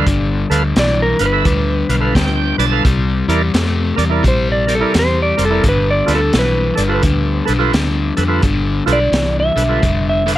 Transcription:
Already playing: D5
0.06 G1 G2 D3, kick, closed hi-hat
0.50 D2 G2 D3 A4 B4 F5, closed hi-hat
0.76 B1 G2 E3 D5, snare, closed hi-hat
1.02 A#4
1.19 G1 G2 D3 B4 F5, closed hi-hat
1.26 B4
1.32 A4 B4 E5
1.45 D2 G2 D3, kick, closed hi-hat
1.89 B1 G2 D3 B4 F5, closed hi-hat
2.00 A4 B4 F5
2.15 D2 G2 D3 G5, kick, snare, closed hi-hat
2.58 B1 G2 D3 B4 D5 A5, closed hi-hat
2.71 A4 B4 F5
2.85 C2 C3 G3, kick, closed hi-hat
3.28 E2 C3 G3 E4 A#4 D5, closed hi-hat
3.54 F2 C3 A3, snare, closed hi-hat
3.96 E2 C3 G3 A#4 D5, closed hi-hat
4.10 E4 A#4 D5
4.23 A#1 C3 G3, kick, closed hi-hat
4.28 C5
4.52 D5
4.67 C3 G3 A#4 D5, closed hi-hat
4.75 A4
4.80 E4 A#4 D5
4.94 E2 C3 G3, snare, closed hi-hat
4.99 C5
5.22 D5
5.37 F1 C3 G3 A#4 C5, closed hi-hat
5.45 A4
5.50 E4 A#4 D5
5.64 G1 G2 D3, kick, closed hi-hat
5.69 B4
5.91 D5
6.06 D2 G2 D3 F4 A4 B4, snare, closed hi-hat
6.15 A4
6.33 B1 G2 E3, snare, closed hi-hat
6.39 B4
6.75 G1 G2 D3 A4 D5, closed hi-hat
6.88 F4 A4 B4
7.03 D2 G2 D3, kick, closed hi-hat
7.45 B1 G2 D3 A4 B4, closed hi-hat
7.59 F4 A4 B4
7.73 D2 G2 D3, snare, closed hi-hat
8.17 F2 G2 D3 A4 B4, closed hi-hat
8.28 F4 A4 B4
8.42 G1 G2 D3, kick, closed hi-hat
8.86 B1 G2 D3 F4 A4 B4, closed hi-hat
8.93 D5
9.12 C2 G2 E3, snare, closed hi-hat
9.40 E5
9.56 B1 G2 D3 A4 B4, closed hi-hat
9.69 F4 A4 B4
9.82 F1 G2 D3, kick, closed hi-hat
10.09 E5
10.26 G2 D3 A4 B4, closed hi-hat

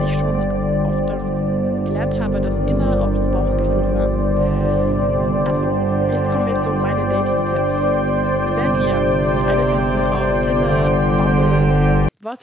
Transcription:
Already playing: C5 D5 G5
0.08 G1 D3
0.82 G5
2.23 D#3
3.29 D#3
4.33 D3
4.86 C3
5.34 D#3
5.39 D3
8.59 C3
10.69 D3

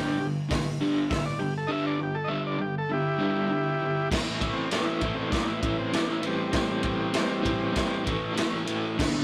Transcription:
Already playing: G2 D3 G3 G4
0.20 G2 D3
0.49 G2 D3, kick, snare, open hi-hat
0.81 G2 D3 G3
1.10 G2 D3 E5, kick, snare, open hi-hat
1.26 D5
1.39 G2 D3 G4
1.58 A4
1.67 G2 D3 G3 D#5
1.72 E5
1.87 D5
2.00 G2 D3 G4
2.15 A4
2.24 G2 D#5 E5
2.29 D3 G3
2.47 D5
2.59 G2 D3 G4
2.78 A4
2.90 G2 D3 E4 G4
3.18 G2 D3 G3
3.50 G2 D3
3.82 G2 D3
4.11 A2 E3 A3, kick, snare, crash
4.40 A2 E3 A3 E4, kick, ride
4.53 C4
4.71 A2 E3 A3 D4, snare, ride
4.84 E4
4.99 A2 E3 A3 E4, kick, ride
5.15 C4
5.31 A2 E3 A3 D4, kick, snare, ride
5.48 E4
5.61 A2 E3 A3 E4, kick, ride
5.79 C4
5.92 A2 E3 A3 D4, snare, ride
6.12 E4
6.21 A2 E3 A3, ride
6.27 G3 C4
6.52 A2 E3 A3, kick, snare, ride
6.82 A2 E3 A3, kick, ride
7.12 A2 E3 A3, snare, ride
7.42 A2 E3 A3, kick, ride
7.74 A2 E3 A3, kick, snare, ride
8.03 A2 E3 A3, kick, ride
8.34 A2 E3 A3, ride
8.39 snare
8.64 A2 E3 A3, ride
8.97 G2 D3 G3, kick, snare, crash

